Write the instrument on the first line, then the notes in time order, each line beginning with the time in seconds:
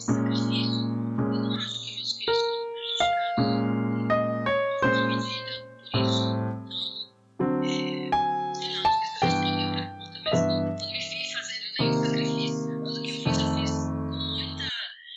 grand piano
0.08 A#2 G#3 C#4
1.18 A#2 G#3 C#4
2.28 A#4
3.00 F5
3.37 A#2 G#3 C#4
4.10 D#5
4.46 C#5
4.82 A#2 G#3 C#4 C5
5.94 A2 G3 C4
7.39 D3 F#3 C4
8.12 G#5
8.85 A5
9.22 G2 E3 B3 G5
10.26 D#5
10.32 G2 E3 B3 E5
11.79 C3 D#3 A#3
13.25 F2 D#3 A3